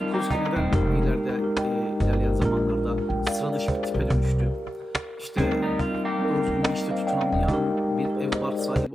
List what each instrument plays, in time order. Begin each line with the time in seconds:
Already playing: tine electric piano G3 C4 D#4 A#4, clean electric guitar F4
0.13 clean electric guitar A#3 G4, cajon slap
0.30 clean electric guitar G3 D#4, cajon bass
0.54 upright bass E1, clean electric guitar D#3 C4, cajon slap
0.70 upright bass F1, tine electric piano G#3 D#4 G4, cajon bass
0.75 tine electric piano A#4
1.17 cajon slap
1.38 tine electric piano G#3 D#4 G4, cajon slap
1.44 tine electric piano A#4
1.57 tine electric piano D#5 G5, cajon slap
2.00 upright bass G1, tine electric piano C5 D#5, cajon bass
2.24 tine electric piano G4 A#4, cajon slap
2.39 upright bass A#1, tine electric piano G#3 D4 F4, cajon bass
2.45 tine electric piano A#4
2.69 cajon slap
2.87 cajon slap
3.09 upright bass A#1, tine electric piano G5, cajon slap
3.27 tine electric piano D5 F5, cajon slap
3.52 tine electric piano A#4 D5
3.68 tine electric piano G#4 C5, cajon bass
3.92 upright bass B1, tine electric piano G4 A#4, cajon slap
4.10 upright bass C2, cajon bass
4.54 cajon slap
4.78 cajon slap
4.95 cajon slap
5.36 upright bass D2, clean electric guitar D#3 C4, tine electric piano G3 C4 D#4, cajon bass
5.42 tine electric piano A#4
5.62 clean electric guitar G3 D#4, cajon slap
5.79 clean electric guitar F4, cajon bass
6.05 clean electric guitar A#3 G4, cajon slap
6.19 tine electric piano G3 C4 D#4
6.25 tine electric piano A#4, cajon slap
6.48 upright bass D#2, cajon slap
6.63 tine electric piano D#5, cajon slap
6.91 tine electric piano C5 D#5 F5
7.07 tine electric piano D5 F5 G5, cajon slap
7.30 upright bass E1, tine electric piano D#5 G5, cajon slap
7.48 tine electric piano G#3 D#4 G4, cajon bass
7.53 tine electric piano A#4
7.92 cajon slap
8.16 tine electric piano G#4 C5, cajon slap
8.32 tine electric piano C5 D#5, cajon slap
8.59 tine electric piano A#4 D5
8.75 tine electric piano G#4 C5, cajon bass